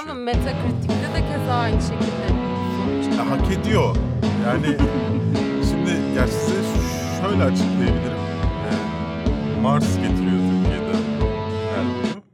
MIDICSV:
0, 0, Header, 1, 4, 480
1, 0, Start_track
1, 0, Tempo, 558140
1, 283, Time_signature, 4, 2, 24, 8
1, 10457, End_track
2, 0, Start_track
2, 0, Title_t, "Distorted electric guitar"
2, 0, Program_c, 0, 30
2, 281, Note_on_c, 0, 40, 83
2, 291, Note_on_c, 0, 47, 87
2, 291, Note_on_c, 0, 52, 98
2, 514, Note_off_c, 0, 40, 0
2, 520, Note_off_c, 0, 47, 0
2, 520, Note_off_c, 0, 52, 0
2, 535, Note_on_c, 0, 40, 67
2, 542, Note_on_c, 0, 47, 60
2, 721, Note_off_c, 0, 40, 0
2, 724, Note_off_c, 0, 47, 0
2, 774, Note_on_c, 0, 44, 93
2, 775, Note_on_c, 0, 51, 93
2, 780, Note_on_c, 0, 56, 105
2, 1476, Note_off_c, 0, 44, 0
2, 1479, Note_on_c, 0, 40, 86
2, 1481, Note_off_c, 0, 51, 0
2, 1483, Note_off_c, 0, 56, 0
2, 1487, Note_on_c, 0, 47, 94
2, 1493, Note_on_c, 0, 52, 100
2, 1953, Note_off_c, 0, 40, 0
2, 1957, Note_off_c, 0, 47, 0
2, 1969, Note_on_c, 0, 47, 88
2, 1977, Note_off_c, 0, 52, 0
2, 1977, Note_on_c, 0, 54, 88
2, 1984, Note_on_c, 0, 59, 90
2, 2437, Note_off_c, 0, 47, 0
2, 2442, Note_off_c, 0, 54, 0
2, 2445, Note_off_c, 0, 59, 0
2, 2452, Note_on_c, 0, 49, 99
2, 2458, Note_on_c, 0, 56, 89
2, 2459, Note_on_c, 0, 61, 87
2, 2917, Note_off_c, 0, 49, 0
2, 2918, Note_on_c, 0, 40, 88
2, 2920, Note_on_c, 0, 47, 89
2, 2922, Note_off_c, 0, 56, 0
2, 2922, Note_off_c, 0, 61, 0
2, 2926, Note_on_c, 0, 52, 106
2, 3144, Note_off_c, 0, 40, 0
2, 3153, Note_off_c, 0, 47, 0
2, 3155, Note_on_c, 0, 40, 64
2, 3156, Note_off_c, 0, 52, 0
2, 3164, Note_on_c, 0, 47, 74
2, 3349, Note_off_c, 0, 40, 0
2, 3354, Note_off_c, 0, 47, 0
2, 3409, Note_on_c, 0, 47, 67
2, 3410, Note_on_c, 0, 40, 59
2, 3597, Note_off_c, 0, 40, 0
2, 3597, Note_off_c, 0, 47, 0
2, 3645, Note_on_c, 0, 44, 96
2, 3647, Note_on_c, 0, 51, 97
2, 3649, Note_on_c, 0, 56, 97
2, 3875, Note_off_c, 0, 44, 0
2, 3876, Note_off_c, 0, 51, 0
2, 3877, Note_off_c, 0, 56, 0
2, 3891, Note_on_c, 0, 47, 68
2, 3892, Note_on_c, 0, 40, 62
2, 4077, Note_off_c, 0, 40, 0
2, 4077, Note_off_c, 0, 47, 0
2, 4124, Note_on_c, 0, 45, 96
2, 4124, Note_on_c, 0, 52, 90
2, 4130, Note_on_c, 0, 57, 85
2, 4354, Note_off_c, 0, 45, 0
2, 4354, Note_off_c, 0, 52, 0
2, 4357, Note_off_c, 0, 57, 0
2, 4366, Note_on_c, 0, 45, 66
2, 4372, Note_on_c, 0, 52, 66
2, 4555, Note_off_c, 0, 45, 0
2, 4558, Note_off_c, 0, 52, 0
2, 4610, Note_on_c, 0, 49, 96
2, 4616, Note_on_c, 0, 56, 110
2, 4622, Note_on_c, 0, 61, 103
2, 5317, Note_off_c, 0, 49, 0
2, 5320, Note_off_c, 0, 56, 0
2, 5323, Note_off_c, 0, 61, 0
2, 5336, Note_on_c, 0, 45, 88
2, 5343, Note_on_c, 0, 52, 91
2, 5354, Note_on_c, 0, 57, 99
2, 5796, Note_off_c, 0, 52, 0
2, 5800, Note_off_c, 0, 45, 0
2, 5806, Note_on_c, 0, 52, 79
2, 5809, Note_off_c, 0, 57, 0
2, 5812, Note_on_c, 0, 59, 98
2, 5818, Note_on_c, 0, 64, 86
2, 6275, Note_off_c, 0, 52, 0
2, 6278, Note_off_c, 0, 59, 0
2, 6281, Note_off_c, 0, 64, 0
2, 6284, Note_on_c, 0, 54, 86
2, 6296, Note_on_c, 0, 61, 84
2, 6301, Note_on_c, 0, 66, 89
2, 6754, Note_off_c, 0, 54, 0
2, 6760, Note_off_c, 0, 61, 0
2, 6763, Note_off_c, 0, 66, 0
2, 6766, Note_on_c, 0, 52, 87
2, 6773, Note_on_c, 0, 59, 85
2, 6775, Note_on_c, 0, 64, 93
2, 7956, Note_off_c, 0, 52, 0
2, 7960, Note_off_c, 0, 59, 0
2, 7960, Note_off_c, 0, 64, 0
2, 7966, Note_on_c, 0, 50, 88
2, 7969, Note_on_c, 0, 57, 83
2, 7974, Note_on_c, 0, 62, 95
2, 8192, Note_off_c, 0, 50, 0
2, 8195, Note_off_c, 0, 57, 0
2, 8200, Note_off_c, 0, 62, 0
2, 8203, Note_on_c, 0, 50, 57
2, 8206, Note_on_c, 0, 57, 64
2, 8394, Note_off_c, 0, 50, 0
2, 8395, Note_off_c, 0, 57, 0
2, 8444, Note_on_c, 0, 54, 92
2, 8444, Note_on_c, 0, 61, 94
2, 8453, Note_on_c, 0, 66, 98
2, 9152, Note_off_c, 0, 54, 0
2, 9155, Note_on_c, 0, 50, 97
2, 9156, Note_off_c, 0, 61, 0
2, 9161, Note_off_c, 0, 66, 0
2, 9164, Note_on_c, 0, 57, 92
2, 9171, Note_on_c, 0, 62, 104
2, 9615, Note_off_c, 0, 57, 0
2, 9626, Note_on_c, 0, 57, 84
2, 9630, Note_off_c, 0, 62, 0
2, 9633, Note_off_c, 0, 50, 0
2, 9634, Note_on_c, 0, 64, 81
2, 9638, Note_on_c, 0, 69, 98
2, 10108, Note_off_c, 0, 57, 0
2, 10112, Note_on_c, 0, 59, 89
2, 10113, Note_off_c, 0, 64, 0
2, 10115, Note_off_c, 0, 69, 0
2, 10118, Note_on_c, 0, 66, 92
2, 10122, Note_on_c, 0, 71, 97
2, 10457, Note_off_c, 0, 59, 0
2, 10457, Note_off_c, 0, 66, 0
2, 10457, Note_off_c, 0, 71, 0
2, 10457, End_track
3, 0, Start_track
3, 0, Title_t, "Cello"
3, 0, Program_c, 1, 42
3, 301, Note_on_c, 1, 40, 85
3, 370, Note_off_c, 1, 40, 0
3, 526, Note_on_c, 1, 40, 67
3, 595, Note_off_c, 1, 40, 0
3, 773, Note_on_c, 1, 44, 85
3, 842, Note_off_c, 1, 44, 0
3, 1489, Note_on_c, 1, 40, 85
3, 1558, Note_off_c, 1, 40, 0
3, 1970, Note_on_c, 1, 47, 89
3, 2039, Note_off_c, 1, 47, 0
3, 2452, Note_on_c, 1, 37, 86
3, 2521, Note_off_c, 1, 37, 0
3, 2926, Note_on_c, 1, 40, 99
3, 2995, Note_off_c, 1, 40, 0
3, 3159, Note_on_c, 1, 40, 78
3, 3228, Note_off_c, 1, 40, 0
3, 3397, Note_on_c, 1, 40, 73
3, 3466, Note_off_c, 1, 40, 0
3, 3646, Note_on_c, 1, 44, 96
3, 3715, Note_off_c, 1, 44, 0
3, 3881, Note_on_c, 1, 40, 69
3, 3949, Note_off_c, 1, 40, 0
3, 4127, Note_on_c, 1, 45, 94
3, 4196, Note_off_c, 1, 45, 0
3, 4363, Note_on_c, 1, 45, 70
3, 4432, Note_off_c, 1, 45, 0
3, 4603, Note_on_c, 1, 37, 82
3, 4672, Note_off_c, 1, 37, 0
3, 5331, Note_on_c, 1, 45, 87
3, 5399, Note_off_c, 1, 45, 0
3, 5811, Note_on_c, 1, 40, 87
3, 5880, Note_off_c, 1, 40, 0
3, 6299, Note_on_c, 1, 42, 85
3, 6368, Note_off_c, 1, 42, 0
3, 6775, Note_on_c, 1, 40, 97
3, 6844, Note_off_c, 1, 40, 0
3, 7969, Note_on_c, 1, 38, 86
3, 8038, Note_off_c, 1, 38, 0
3, 8214, Note_on_c, 1, 38, 71
3, 8283, Note_off_c, 1, 38, 0
3, 8462, Note_on_c, 1, 42, 89
3, 8531, Note_off_c, 1, 42, 0
3, 9165, Note_on_c, 1, 38, 86
3, 9233, Note_off_c, 1, 38, 0
3, 9645, Note_on_c, 1, 45, 80
3, 9714, Note_off_c, 1, 45, 0
3, 10127, Note_on_c, 1, 47, 83
3, 10195, Note_off_c, 1, 47, 0
3, 10457, End_track
4, 0, Start_track
4, 0, Title_t, "Drums"
4, 290, Note_on_c, 9, 36, 98
4, 292, Note_on_c, 9, 46, 51
4, 376, Note_off_c, 9, 36, 0
4, 378, Note_off_c, 9, 46, 0
4, 767, Note_on_c, 9, 38, 109
4, 767, Note_on_c, 9, 46, 51
4, 853, Note_off_c, 9, 38, 0
4, 853, Note_off_c, 9, 46, 0
4, 1007, Note_on_c, 9, 36, 74
4, 1093, Note_off_c, 9, 36, 0
4, 1241, Note_on_c, 9, 46, 63
4, 1327, Note_off_c, 9, 46, 0
4, 1487, Note_on_c, 9, 36, 88
4, 1573, Note_off_c, 9, 36, 0
4, 1724, Note_on_c, 9, 38, 107
4, 1724, Note_on_c, 9, 46, 53
4, 1810, Note_off_c, 9, 38, 0
4, 1810, Note_off_c, 9, 46, 0
4, 1965, Note_on_c, 9, 36, 98
4, 2051, Note_off_c, 9, 36, 0
4, 2196, Note_on_c, 9, 46, 49
4, 2282, Note_off_c, 9, 46, 0
4, 2317, Note_on_c, 9, 38, 35
4, 2403, Note_off_c, 9, 38, 0
4, 2676, Note_on_c, 9, 38, 102
4, 2676, Note_on_c, 9, 46, 47
4, 2762, Note_off_c, 9, 38, 0
4, 2762, Note_off_c, 9, 46, 0
4, 2918, Note_on_c, 9, 36, 103
4, 3004, Note_off_c, 9, 36, 0
4, 3149, Note_on_c, 9, 46, 53
4, 3235, Note_off_c, 9, 46, 0
4, 3395, Note_on_c, 9, 36, 90
4, 3481, Note_off_c, 9, 36, 0
4, 3633, Note_on_c, 9, 38, 105
4, 3633, Note_on_c, 9, 46, 53
4, 3719, Note_off_c, 9, 38, 0
4, 3719, Note_off_c, 9, 46, 0
4, 4118, Note_on_c, 9, 46, 52
4, 4119, Note_on_c, 9, 36, 108
4, 4204, Note_off_c, 9, 46, 0
4, 4205, Note_off_c, 9, 36, 0
4, 4597, Note_on_c, 9, 38, 107
4, 4597, Note_on_c, 9, 46, 56
4, 4683, Note_off_c, 9, 38, 0
4, 4683, Note_off_c, 9, 46, 0
4, 4841, Note_on_c, 9, 36, 72
4, 4927, Note_off_c, 9, 36, 0
4, 5092, Note_on_c, 9, 46, 64
4, 5178, Note_off_c, 9, 46, 0
4, 5324, Note_on_c, 9, 36, 79
4, 5410, Note_off_c, 9, 36, 0
4, 5564, Note_on_c, 9, 38, 104
4, 5564, Note_on_c, 9, 46, 57
4, 5650, Note_off_c, 9, 38, 0
4, 5650, Note_off_c, 9, 46, 0
4, 5805, Note_on_c, 9, 36, 101
4, 5891, Note_off_c, 9, 36, 0
4, 6050, Note_on_c, 9, 46, 55
4, 6136, Note_off_c, 9, 46, 0
4, 6537, Note_on_c, 9, 38, 99
4, 6537, Note_on_c, 9, 46, 50
4, 6623, Note_off_c, 9, 38, 0
4, 6623, Note_off_c, 9, 46, 0
4, 6773, Note_on_c, 9, 36, 95
4, 6859, Note_off_c, 9, 36, 0
4, 7026, Note_on_c, 9, 46, 61
4, 7112, Note_off_c, 9, 46, 0
4, 7252, Note_on_c, 9, 36, 85
4, 7338, Note_off_c, 9, 36, 0
4, 7489, Note_on_c, 9, 38, 94
4, 7489, Note_on_c, 9, 46, 48
4, 7575, Note_off_c, 9, 38, 0
4, 7575, Note_off_c, 9, 46, 0
4, 7964, Note_on_c, 9, 46, 45
4, 7967, Note_on_c, 9, 36, 97
4, 8050, Note_off_c, 9, 46, 0
4, 8053, Note_off_c, 9, 36, 0
4, 8442, Note_on_c, 9, 38, 103
4, 8442, Note_on_c, 9, 46, 52
4, 8528, Note_off_c, 9, 38, 0
4, 8528, Note_off_c, 9, 46, 0
4, 8681, Note_on_c, 9, 36, 77
4, 8767, Note_off_c, 9, 36, 0
4, 8925, Note_on_c, 9, 46, 61
4, 9011, Note_off_c, 9, 46, 0
4, 9158, Note_on_c, 9, 36, 91
4, 9244, Note_off_c, 9, 36, 0
4, 9402, Note_on_c, 9, 38, 108
4, 9402, Note_on_c, 9, 46, 54
4, 9488, Note_off_c, 9, 38, 0
4, 9488, Note_off_c, 9, 46, 0
4, 9640, Note_on_c, 9, 36, 97
4, 9726, Note_off_c, 9, 36, 0
4, 9883, Note_on_c, 9, 46, 57
4, 9969, Note_off_c, 9, 46, 0
4, 10352, Note_on_c, 9, 38, 97
4, 10352, Note_on_c, 9, 46, 57
4, 10438, Note_off_c, 9, 38, 0
4, 10438, Note_off_c, 9, 46, 0
4, 10457, End_track
0, 0, End_of_file